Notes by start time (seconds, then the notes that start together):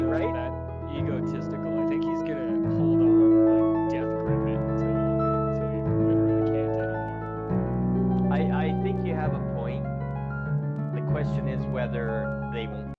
Already playing: E1 E2 B2 G#3 E4 G#4 B4 E5
0.08 G#5
0.23 B5
0.37 G#5
0.52 B4
0.68 G#4
0.81 E4
0.95 G#1 G#2
1.10 G#3
1.22 E4
1.36 B4
1.52 E4
1.65 E5
1.78 B5
1.92 E5
2.07 B5
2.19 B4
2.33 E4
2.48 G#3
2.63 A1 A2
2.77 E3
2.93 E4
3.06 A4
3.20 C#5
3.31 E5
3.46 A5
3.60 C#6
3.75 A5
3.86 C#5
4.01 A4
4.15 E4
4.26 C#2 C#3
4.40 C#4
4.54 E4
4.68 A4
4.81 E5
4.95 A4
5.07 A5
5.19 E6
5.34 A5
5.47 E5
5.60 A4
5.74 E4
5.85 A1 A2
6.00 A3
6.14 C#4
6.28 A4
6.41 F#5
6.54 C#5
6.68 A5
6.80 F#6
6.94 A5
7.08 F#5
7.21 A4
7.36 C#4
7.49 B1 B2
7.66 B3
7.82 D4
7.95 G4
8.11 G5
8.24 D5
8.39 G5
8.53 G6
8.68 G5
8.81 G4
8.97 D4
9.10 B3
9.24 C#2 C#3
9.39 G#3
9.55 B3
9.69 G#4
9.84 F5
10.00 B4
10.15 G#5
10.30 F6
10.45 D3
10.63 D4
10.78 A3
10.93 F#4
11.08 C#2 C#3
11.25 G#3
11.43 C#4
11.60 G#4
11.77 F5
11.93 C#5
12.08 G#5
12.24 F6
12.42 G#5
12.58 F5
12.72 G#4
12.87 C#4